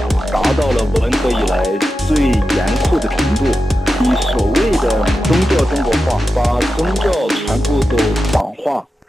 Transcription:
0.10 wobble bass F#1, ambient pad F#4 C#5 G#5, kick, closed hi-hat, ride
0.19 snare
0.28 closed hi-hat, ride
0.36 snare
0.45 fm bass C#2, snare, closed hi-hat, ride
0.53 snare
0.62 fm bass F#1, snare, closed hi-hat, ride
0.70 snare
0.79 cross-stick, closed hi-hat, ride
0.96 kick, closed hi-hat, ride
1.13 wobble bass F#1, snare, closed hi-hat, open hi-hat
1.22 cross-stick, snare
1.30 closed hi-hat, ride
1.39 cross-stick, snare
1.47 closed hi-hat, ride
1.65 closed hi-hat, ride
1.82 snare, closed hi-hat, ride
1.90 ride
1.99 fm bass F#1, open hi-hat, ride
2.08 ride
2.16 cross-stick, closed hi-hat, ride
2.33 kick, closed hi-hat, ride
2.42 cross-stick
2.50 fm bass F#1, snare, closed hi-hat, ride
2.59 snare
2.68 snare, closed hi-hat, ride
2.76 snare, ride
2.80 snare, ride
2.85 wobble bass F#1, ambient pad D#5, kick, closed hi-hat, ride
2.93 snare
3.02 closed hi-hat, ride
3.10 snare
3.19 fm bass C#2, snare, closed hi-hat, ride
3.28 snare
3.36 fm bass F#1, snare, closed hi-hat, ride
3.45 snare
3.53 cross-stick, closed hi-hat, ride
3.70 kick, closed hi-hat, ride
3.87 wobble bass F#1, snare, closed hi-hat, open hi-hat
3.96 snare
4.05 closed hi-hat, ride
4.13 cross-stick, snare
4.22 closed hi-hat, ride
4.39 fm bass F#1, kick, closed hi-hat, ride
4.56 snare, closed hi-hat, ride
4.65 ride
4.73 wobble bass F#1, snare, open hi-hat, ride
4.82 ride
4.90 cross-stick, closed hi-hat, ride, swell
5.07 kick, snare, closed hi-hat, ride
5.25 fm bass C#2, snare, closed hi-hat, mid tom, ride
5.33 snare, ride
5.42 snare, closed hi-hat, ride
5.50 snare
5.59 wobble bass G#1, ambient pad G#3 D#4 G#4, kick, closed hi-hat, ride
5.67 snare
5.76 closed hi-hat, ride
5.85 snare
5.93 fm bass D#2, snare, closed hi-hat, ride
6.02 snare
6.10 fm bass G#1, snare, closed hi-hat, ride
6.19 snare
6.27 cross-stick, closed hi-hat, ride
6.45 kick, closed hi-hat, ride
6.62 wobble bass G#1, snare, closed hi-hat, open hi-hat, ride
6.70 cross-stick, snare
6.79 closed hi-hat, ride
6.87 cross-stick, snare
6.96 closed hi-hat, ride
7.13 closed hi-hat, ride
7.30 snare, closed hi-hat, ride
7.39 ride
7.47 fm bass G#1, open hi-hat, ride
7.56 ride
7.65 cross-stick, closed hi-hat, ride
7.82 kick, closed hi-hat, ride
7.90 cross-stick
7.99 fm bass G#1, snare, closed hi-hat, ride
8.08 snare
8.16 snare, closed hi-hat, ride
8.25 snare, ride
8.29 snare, ride
8.33 wobble bass G#1, ambient pad C#4, kick, closed hi-hat, ride

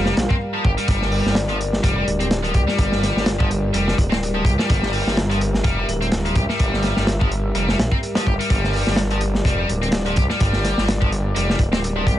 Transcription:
Already playing: detuned saw bass F1, analog synth pad G3 G4 A#4 F5
0.05 distorted electric guitar G3, snare
0.17 detuned saw bass A#1, snare, closed hi-hat
0.30 distorted electric guitar C4, kick
0.54 distorted electric guitar F3
0.65 detuned saw bass G1, distorted electric guitar G4, kick
0.78 distorted electric guitar G3, closed hi-hat
0.88 detuned saw bass G1, distorted electric guitar G3, analog synth pad D5, kick, closed hi-hat
1.02 snare
1.12 open hi-hat
1.26 detuned saw bass G1, snare
1.35 snare, closed hi-hat
1.49 distorted electric guitar F3, closed hi-hat
1.61 closed hi-hat
1.73 snare
1.83 detuned saw bass F1, distorted electric guitar G3, kick, closed hi-hat
1.96 distorted electric guitar G3
2.07 detuned saw bass D1, closed hi-hat
2.20 distorted electric guitar C4, closed hi-hat
2.31 snare, closed hi-hat
2.44 distorted electric guitar F3, closed hi-hat
2.54 detuned saw bass D2, distorted electric guitar G4, kick, closed hi-hat
2.68 distorted electric guitar G3, snare
2.78 detuned saw bass G1, distorted electric guitar G3, kick, closed hi-hat
2.92 snare
3.03 snare, closed hi-hat
3.16 detuned saw bass G1, snare
3.26 snare, closed hi-hat
3.39 distorted electric guitar F3, kick
3.51 closed hi-hat
3.74 detuned saw bass F1, distorted electric guitar G3, closed hi-hat
3.87 distorted electric guitar G3, snare
3.98 detuned saw bass D1, kick, closed hi-hat
4.11 distorted electric guitar C4, snare
4.23 closed hi-hat
4.35 distorted electric guitar F3
4.45 detuned saw bass D2, distorted electric guitar G4, kick, closed hi-hat
4.58 distorted electric guitar G3, snare
4.69 detuned saw bass G1, distorted electric guitar G3, analog synth pad E5, kick, closed hi-hat
4.83 snare
4.93 open hi-hat
5.06 detuned saw bass G1, snare
5.17 snare, closed hi-hat
5.30 distorted electric guitar F3, closed hi-hat
5.41 closed hi-hat
5.54 snare
5.64 detuned saw bass F1, distorted electric guitar G3, kick, closed hi-hat
5.78 distorted electric guitar G3
5.88 detuned saw bass D1, closed hi-hat
6.01 distorted electric guitar C4, closed hi-hat
6.12 snare, closed hi-hat
6.25 distorted electric guitar F3, closed hi-hat
6.35 detuned saw bass D2, distorted electric guitar G4, kick, closed hi-hat
6.49 distorted electric guitar G3, snare
6.59 detuned saw bass G1, distorted electric guitar G3, kick, closed hi-hat
6.74 snare
6.83 snare, closed hi-hat
6.97 detuned saw bass G1, snare
7.07 snare, closed hi-hat
7.20 distorted electric guitar F3, kick
7.32 closed hi-hat
7.55 detuned saw bass F1, distorted electric guitar G3, closed hi-hat
7.68 distorted electric guitar G3, snare
7.79 detuned saw bass A#1, snare, closed hi-hat
7.92 distorted electric guitar C4, kick
8.03 closed hi-hat
8.15 distorted electric guitar F3, snare, closed hi-hat
8.26 detuned saw bass G1, distorted electric guitar G4, kick
8.39 distorted electric guitar G3, closed hi-hat
8.50 detuned saw bass G1, distorted electric guitar G3, analog synth pad D5, kick, closed hi-hat
8.64 snare
8.73 open hi-hat
8.87 detuned saw bass G1, snare
8.96 snare, closed hi-hat
9.10 distorted electric guitar F3, closed hi-hat
9.21 closed hi-hat
9.35 snare
9.45 detuned saw bass F1, distorted electric guitar G3, kick, closed hi-hat
9.59 distorted electric guitar G3
9.69 detuned saw bass D1, closed hi-hat
9.82 distorted electric guitar C4, closed hi-hat
9.92 snare, closed hi-hat
10.06 distorted electric guitar F3, closed hi-hat
10.16 detuned saw bass D2, distorted electric guitar G4, kick, closed hi-hat
10.30 distorted electric guitar G3, snare
10.40 detuned saw bass G1, distorted electric guitar G3, kick, closed hi-hat
10.53 snare
10.64 snare, closed hi-hat
10.78 detuned saw bass G1, snare
10.88 snare, closed hi-hat
11.01 distorted electric guitar F3, kick
11.12 closed hi-hat
11.36 detuned saw bass F1, distorted electric guitar G3, closed hi-hat
11.49 distorted electric guitar G3, snare
11.59 detuned saw bass D1, kick, closed hi-hat
11.73 distorted electric guitar C4, snare
11.84 closed hi-hat
11.96 distorted electric guitar F3
12.07 detuned saw bass D2, distorted electric guitar G4, kick, closed hi-hat

